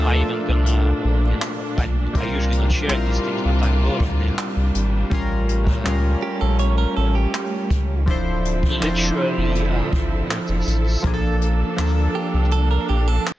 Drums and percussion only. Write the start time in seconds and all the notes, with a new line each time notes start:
0.66 closed hi-hat
1.42 clap, closed hi-hat
1.78 kick, closed hi-hat
2.15 kick, closed hi-hat
2.52 closed hi-hat
2.70 kick
2.89 clap, closed hi-hat
3.63 closed hi-hat
4.00 kick
4.38 clap, closed hi-hat
4.75 closed hi-hat
5.11 kick, closed hi-hat
5.49 closed hi-hat
5.67 kick
5.85 clap, closed hi-hat
6.59 closed hi-hat
7.34 clap, closed hi-hat
7.70 kick, closed hi-hat
8.08 kick, closed hi-hat
8.45 closed hi-hat
8.63 kick
8.82 clap, closed hi-hat
9.55 closed hi-hat
9.93 kick
10.31 clap, closed hi-hat
10.67 closed hi-hat
11.04 kick, closed hi-hat
11.41 closed hi-hat
11.78 clap, closed hi-hat
12.51 closed hi-hat
13.27 clap, closed hi-hat